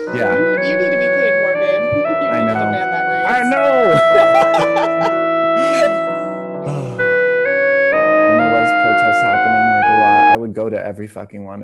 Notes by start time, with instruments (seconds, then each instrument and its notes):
Already playing: harp A#2 F#3 C4 D#4
0.07 harp B1, clarinet B4
0.57 harp E3, clarinet C#5
1.07 harp F#4
1.55 harp D4, clarinet D5
2.05 harp F#2, clarinet E5
2.55 harp E3, clarinet F#5
3.07 harp F#4
3.57 harp D4, clarinet E5
4.10 harp A1
4.59 harp E3, clarinet D5
4.83 clarinet E5
5.11 harp F#4
5.58 harp C#4
6.07 harp B1
6.54 harp D3
6.99 harp F#4, clarinet B4
7.46 harp C#4, clarinet C#5
7.92 harp G#1, clarinet D#5
8.39 harp D#3, clarinet F5
8.86 harp F#4
9.33 harp C4, clarinet F#5
9.83 harp D#2, clarinet G#5